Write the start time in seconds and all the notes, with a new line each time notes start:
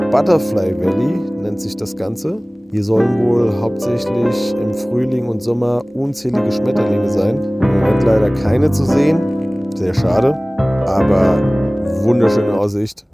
Already playing: C5
0.00 G#3 C#4 D#4 F4 C5
0.84 G3 C4 D4 E4 B4
2.96 G3 C4 D4 E4
3.00 G4
3.40 A4 C5
3.82 B4 D5
4.06 G4 B4
4.22 G#3 C#4 D#4 F4 C5
6.34 G#3 C#4 D#4 F4 C5
6.75 G#3 C#4 D#4 F4 C5
7.60 C2 G3 C4 D4 E4
7.64 B4
7.81 G3 C4 D4 E4 B4
8.47 G1
8.88 G3 C4 D4 E4 B4
9.97 B1
10.15 E5 G5
10.58 C2 C5 E5
10.81 B4 D5
10.97 C#2 G#3 C#4 D#4 F4 C5
11.21 G#3 C#4 D#4 F4 C5
11.43 C2
11.85 C#5
12.08 C5
12.23 G#3 C#4 D#4 F4 G#4 C5
12.51 G4